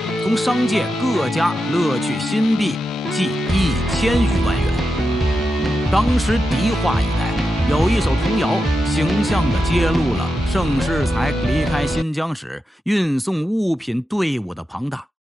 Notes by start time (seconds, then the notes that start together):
0.05 A2 E3 A3
0.10 A4
0.50 A2 E3 A3 F#4
0.71 A2 E3 A3 E4
0.92 A2 E3 A3
1.14 C#4
1.36 A2 E3 A3
1.57 A2 E3 A3 D4
1.78 D3 A3 D4
2.12 C#4
2.22 D3 A3 D4
2.42 D3 A3 D4
2.63 D3 A3 D4
3.05 D3 A3 D4 F#4
3.28 D3 A3 D4
3.47 E1 E2 B2 G#4, kick, crash
3.52 E3
3.71 E1
3.88 E1 E4, open hi-hat
3.93 E2 B2 E3, snare
4.14 B1 E2 B2 E3, kick
4.32 E1 E2 E4, kick, open hi-hat
4.36 B2 E3
4.54 E1 E3 G#4, kick
4.58 E2 B2
4.76 E1 E2 B2, snare, open hi-hat
4.80 E3
4.98 C#2 E2 B2 E3 F#4
5.20 D2 D3 A3 D4, kick, open hi-hat
5.41 D2
5.63 D2 D3 A3 D4, snare, open hi-hat
5.86 A2 D3 A3 D4, kick
6.06 D2 D3 A3 D4, kick, open hi-hat
6.28 D2 D3 A3 D4, kick
6.50 B1 D3 A3 D4, snare, open hi-hat
6.71 A1 A2 E3 A3 E4
6.93 A1 A2 E3 A3, kick, open hi-hat
7.14 A1 C#4
7.36 A1 A2 E3 A3, snare, open hi-hat
7.57 E2 A2 E3 A3, kick
7.62 B3
7.79 A1 A2 E3 A3 C#4, kick, open hi-hat
7.99 A1 A2 E3 A3, kick
8.21 A1 A2 E3 A3 E4, open hi-hat
8.26 snare
8.44 A2 E3 A3
8.63 D2 D3 A3 D4, kick, open hi-hat
8.87 D2
9.08 D2 D3 A3 D4, snare, open hi-hat
9.28 D#2 D3 A3 D4 E4, kick
9.51 E1 E2 B2 E3, kick, open hi-hat
9.73 E1, kick
9.94 E1 E2 B2 E3, snare, open hi-hat
10.16 E2 B2 E3
10.37 E1 E2 B2 E3, kick, open hi-hat
10.58 E1 E2 B2 E3
10.79 E1 E2 B2 E3 D5, snare, open hi-hat
11.01 E1 E2 B2 E3 B4, kick
11.23 A1 E2 B2 E3 B4, open hi-hat
11.44 E1 E2 B2 E3 D5, kick
11.66 E1 E2 B2 E3 B4, snare, open hi-hat
11.78 snare
11.90 E1 E2 B2 E3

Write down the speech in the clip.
从商界各家勒去新币计一千余万元。当时迪化一带有一首童谣，形象的揭露了盛世才离开新疆时运送物品队伍的庞大。